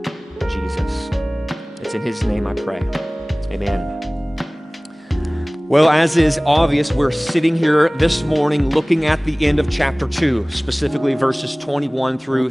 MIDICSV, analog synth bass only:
0, 0, Header, 1, 2, 480
1, 0, Start_track
1, 0, Key_signature, -6, "minor"
1, 0, Tempo, 722892
1, 1473, Time_signature, 4, 2, 24, 8
1, 8250, End_track
2, 0, Start_track
2, 0, Title_t, "Analog synth bass"
2, 0, Program_c, 0, 38
2, 197, Note_on_c, 0, 37, 49
2, 229, Note_off_c, 0, 37, 0
2, 278, Note_on_c, 0, 37, 83
2, 491, Note_off_c, 0, 37, 0
2, 528, Note_on_c, 0, 35, 112
2, 660, Note_off_c, 0, 35, 0
2, 679, Note_on_c, 0, 34, 45
2, 711, Note_off_c, 0, 34, 0
2, 749, Note_on_c, 0, 34, 89
2, 966, Note_off_c, 0, 34, 0
2, 1475, Note_on_c, 0, 34, 100
2, 1690, Note_off_c, 0, 34, 0
2, 2116, Note_on_c, 0, 32, 49
2, 2148, Note_off_c, 0, 32, 0
2, 2197, Note_on_c, 0, 32, 81
2, 2411, Note_off_c, 0, 32, 0
2, 2447, Note_on_c, 0, 29, 106
2, 2579, Note_off_c, 0, 29, 0
2, 2598, Note_on_c, 0, 29, 46
2, 2630, Note_off_c, 0, 29, 0
2, 2685, Note_on_c, 0, 29, 91
2, 2895, Note_off_c, 0, 29, 0
2, 3395, Note_on_c, 0, 39, 100
2, 3610, Note_off_c, 0, 39, 0
2, 4040, Note_on_c, 0, 37, 44
2, 4072, Note_off_c, 0, 37, 0
2, 4118, Note_on_c, 0, 37, 92
2, 4331, Note_off_c, 0, 37, 0
2, 4369, Note_on_c, 0, 35, 102
2, 4500, Note_off_c, 0, 35, 0
2, 4521, Note_on_c, 0, 34, 48
2, 4552, Note_off_c, 0, 34, 0
2, 4587, Note_on_c, 0, 34, 98
2, 4805, Note_off_c, 0, 34, 0
2, 5316, Note_on_c, 0, 34, 103
2, 5530, Note_off_c, 0, 34, 0
2, 5961, Note_on_c, 0, 32, 44
2, 5992, Note_off_c, 0, 32, 0
2, 6038, Note_on_c, 0, 32, 93
2, 6251, Note_off_c, 0, 32, 0
2, 6287, Note_on_c, 0, 39, 102
2, 6419, Note_off_c, 0, 39, 0
2, 6434, Note_on_c, 0, 37, 47
2, 6467, Note_off_c, 0, 37, 0
2, 6521, Note_on_c, 0, 37, 84
2, 6733, Note_off_c, 0, 37, 0
2, 6762, Note_on_c, 0, 39, 89
2, 6974, Note_off_c, 0, 39, 0
2, 7006, Note_on_c, 0, 37, 89
2, 7216, Note_off_c, 0, 37, 0
2, 8250, End_track
0, 0, End_of_file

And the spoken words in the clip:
Jesus. It's in His name I pray. Amen. Well, as is obvious, we're sitting here this morning looking at the end of chapter 2, specifically verses 21 through